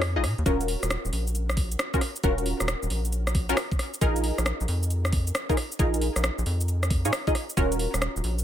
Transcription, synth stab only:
0.16 0.23 D#4 medium
0.16 0.23 F4 medium
0.16 0.23 G#4 medium
0.16 0.23 D#5 medium
0.46 1.90 C#4 medium
0.46 1.90 F4 medium
0.46 1.90 F#4 medium
0.46 1.90 A#4 loud
1.94 2.00 C#4 medium
1.94 2.00 F4 medium
1.94 2.00 F#4 medium
1.94 2.00 A#4 loud
2.24 3.46 C#4 loud
2.24 3.46 F4 medium
2.24 3.46 F#4 medium
2.24 3.46 A#4 loud
3.49 3.56 C#4 loud
3.49 3.56 F4 loud
3.49 3.56 F#4 medium
3.49 3.56 A#4 loud
4.01 5.46 D#4 loud
4.01 5.46 F4 medium
4.01 5.46 G#4 medium
4.01 5.46 A#4 loud
5.49 5.56 D#4 medium
5.49 5.56 F4 medium
5.49 5.56 G#4 medium
5.49 5.56 A#4 loud
5.79 7.01 D#4 medium
5.79 7.01 F4 medium
5.79 7.01 G#4 medium
5.79 7.01 A#4 loud
7.05 7.12 D#4 medium
7.05 7.12 F4 medium
7.05 7.12 G#4 medium
7.05 7.12 C#5 medium
7.27 7.34 D#4 medium
7.27 7.34 F4 medium
7.27 7.34 G#4 medium
7.27 7.34 D#5 medium
7.57 8.44 C#4 loud
7.57 8.44 F4 medium
7.57 8.44 F#4 medium
7.57 8.44 A#4 loud

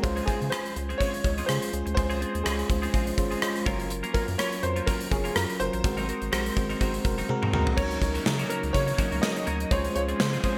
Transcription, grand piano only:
0.26 0.52 G#4 medium
0.50 1.01 C5 medium
0.98 1.49 C#5 loud
1.46 1.93 C5 medium
1.95 2.46 C5 loud
2.44 2.89 G#4 medium
4.14 4.39 A#4 medium
4.38 4.64 C#5 medium
4.63 4.85 C5 medium
4.86 5.12 A#4 medium
5.11 5.36 G#4 medium
5.35 5.58 A#4 medium
5.60 7.25 C5 loud
7.77 8.52 C#5 medium
8.49 8.72 A#4 medium
8.73 9.24 C#5 loud
9.22 9.67 D#5 loud
9.71 9.94 C#5 loud
9.96 10.01 C#5 medium
10.20 10.57 C5 medium

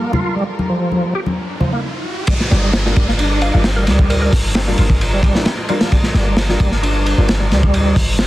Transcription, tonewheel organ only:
0.00 0.12 A#3 medium
0.13 0.35 F4 medium
0.36 0.44 G3 medium
0.69 1.14 F3 medium
1.15 1.20 G4 medium
1.60 1.71 F3 medium
1.73 1.80 A#3 medium
2.29 2.34 G3 medium
2.51 2.62 G3 loud
2.63 2.71 G3 medium
2.96 3.07 G3 loud
3.09 3.13 A#3 loud
3.19 3.64 D4 medium
3.66 3.71 C4 medium
3.78 3.85 G3 medium
3.88 4.32 G3 loud
4.56 4.61 C4 medium
4.79 4.84 F4 medium
5.13 5.21 G3 medium
5.24 5.35 G3 medium
5.47 5.52 C4 medium
5.69 5.75 F4 medium
5.81 5.89 A#3 medium
5.92 5.97 G3 medium
6.14 6.25 G3 loud
6.27 6.35 G3 medium
6.60 6.71 G3 loud
6.72 6.77 A#3 loud
6.83 7.27 D4 medium
7.28 7.34 C4 medium
7.40 7.48 G3 medium
7.51 7.95 G3 loud
8.19 8.25 C4 medium

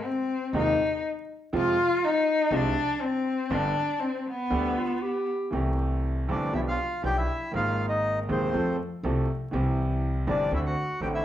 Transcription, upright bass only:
0.53 0.74 D#2 medium
1.53 1.74 F2 medium
2.51 2.72 C2 medium
3.50 3.71 G1 medium
4.50 4.72 D2 medium
5.53 6.25 C2 medium
6.29 6.50 G1 medium
6.53 6.75 B1 medium
7.04 7.25 B1 medium
7.54 8.25 G#1 medium
8.29 8.50 D#2 medium
8.54 8.75 F2 medium
9.03 9.25 C2 medium
9.53 10.24 C2 medium
10.27 10.48 G1 medium
10.51 10.73 D2 medium
11.01 11.22 A1 medium

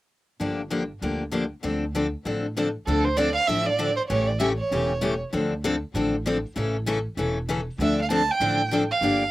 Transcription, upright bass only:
0.40 0.90 G1 medium
1.02 1.51 D2 medium
1.64 2.13 D2 medium
2.25 2.75 A1 medium
2.87 3.36 D2 medium
3.48 3.98 A1 medium
4.10 4.59 A1 medium
4.71 5.21 E1 medium
5.33 5.82 D2 medium
5.94 6.43 A1 medium
6.56 7.05 A1 medium
7.17 7.66 E1 medium
7.78 8.28 D2 medium
8.40 8.89 A1 medium
9.01 9.30 G1 medium

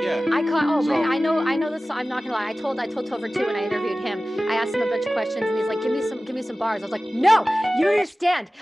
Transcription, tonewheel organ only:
0.00 1.57 G#3 medium
0.00 1.57 D4 medium
0.00 1.57 E4 medium
0.00 1.57 B4 medium
1.61 5.67 A3 medium
1.61 5.68 D#4 medium
1.61 5.68 F#4 medium
1.61 5.68 B4 medium
5.69 8.02 A3 medium
5.69 8.02 D#4 medium
5.69 8.02 F#4 medium
5.69 8.02 B4 medium

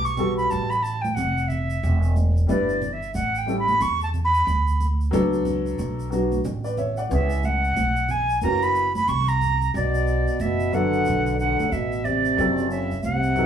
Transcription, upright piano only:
0.00 0.12 G3 medium
0.00 0.12 B3 medium
0.00 0.13 F#4 medium
0.00 0.17 A4 medium
0.17 0.66 G3 medium
0.17 0.67 B3 medium
0.17 0.67 F#4 medium
0.17 0.68 A4 medium
2.47 2.73 G3 medium
2.47 2.74 D4 medium
2.47 2.74 E4 medium
2.47 2.75 B4 medium
3.46 3.72 G3 medium
3.46 3.73 C#4 medium
3.46 3.73 E4 medium
3.46 3.74 A4 medium
5.11 6.05 F#3 medium
5.11 6.06 B3 medium
5.11 6.07 D4 medium
5.11 6.07 A4 loud
6.10 6.36 F#3 medium
6.10 6.36 B3 medium
6.10 6.37 D4 medium
6.10 6.37 F#4 medium
6.64 6.77 B4 medium
6.64 6.77 D5 medium
6.78 6.97 C#5 medium
6.78 6.97 E5 medium
6.97 7.29 D5 medium
6.97 7.29 F#5 medium
7.09 7.35 E3 medium
7.09 7.35 B3 medium
7.09 7.36 C#4 medium
7.09 7.36 G#4 medium
8.41 8.83 E3 medium
8.41 8.83 A#3 medium
8.41 8.84 C#4 medium
8.41 8.84 F#4 medium
10.72 11.66 F#3 medium
10.72 11.66 B3 medium
10.72 11.67 D4 medium
10.72 11.68 A4 medium
12.37 12.86 F#3 medium
12.37 12.87 C4 medium
12.37 12.87 E4 medium
12.37 12.88 A4 medium
13.36 13.45 F#3 medium
13.36 13.45 B3 medium
13.36 13.45 D#4 medium
13.36 13.45 A4 medium

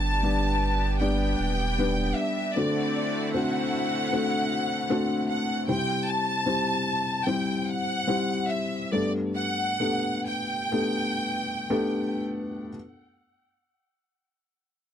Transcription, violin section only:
0.00 0.97 A5 loud
1.00 2.13 G5 loud
2.17 2.56 E5 medium
2.56 3.34 D5 medium
3.33 5.25 F#5 loud
5.29 5.66 F#5 loud
5.69 6.05 G5 loud
6.07 7.26 A5 loud
7.26 7.66 G5 loud
7.67 8.50 F#5 loud
8.49 8.92 E5 medium
8.93 9.12 D5 medium
9.36 10.21 F#5 loud
10.26 12.22 G5 loud

